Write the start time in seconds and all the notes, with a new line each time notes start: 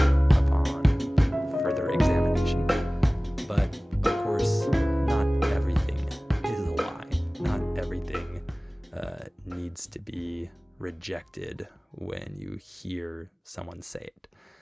Already playing: C#2 C#3 C#4 E4 B4 G#5
0.30 kick, closed hi-hat
0.65 closed hi-hat
0.85 kick
1.00 closed hi-hat
1.18 D#2, kick, closed hi-hat
1.32 E5
1.54 D#5
1.67 C#5
1.88 B4
1.94 F3
1.98 F1 C4 D#4, kick, closed hi-hat
2.03 D#4
2.07 G#4
2.35 F4, closed hi-hat
2.69 cross-stick, closed hi-hat
3.03 kick, closed hi-hat
3.24 closed hi-hat
3.38 closed hi-hat
3.58 kick
3.72 closed hi-hat
3.92 G1
4.04 F4, cross-stick, closed hi-hat
4.26 G#4
4.39 G#1 A#4, closed hi-hat
4.60 C5, closed hi-hat
4.67 C#3
4.71 C#2 C#4 E4, kick, closed hi-hat
4.76 E4
4.80 B4
5.08 G#4, closed hi-hat
5.42 cross-stick, closed hi-hat
5.76 kick, closed hi-hat
5.97 closed hi-hat
6.11 closed hi-hat
6.31 kick
6.44 G#4, closed hi-hat
6.65 D#2
6.77 cross-stick, closed hi-hat
7.12 E2, closed hi-hat
7.34 closed hi-hat
7.40 F3
7.44 F1 C4, kick, closed hi-hat
7.48 D#4
7.52 G4
7.59 G#4
7.82 closed hi-hat
8.04 closed hi-hat
8.15 cross-stick, closed hi-hat
8.49 kick, closed hi-hat
8.70 closed hi-hat
8.83 closed hi-hat
9.03 kick
9.18 closed hi-hat
9.38 G1
9.50 cross-stick, closed hi-hat
9.84 G#1, closed hi-hat
10.12 F3
10.17 F1 C4, kick, closed hi-hat
10.21 D#4
10.25 G3
10.55 closed hi-hat
10.87 cross-stick, closed hi-hat
11.21 C6, kick, closed hi-hat
11.42 closed hi-hat
11.55 A#5, closed hi-hat
11.76 kick
11.89 G#5, closed hi-hat
12.09 G1, kick, closed hi-hat
12.22 C5 F5, cross-stick, closed hi-hat
12.57 G#1 A#4 D#5, closed hi-hat
12.79 G#4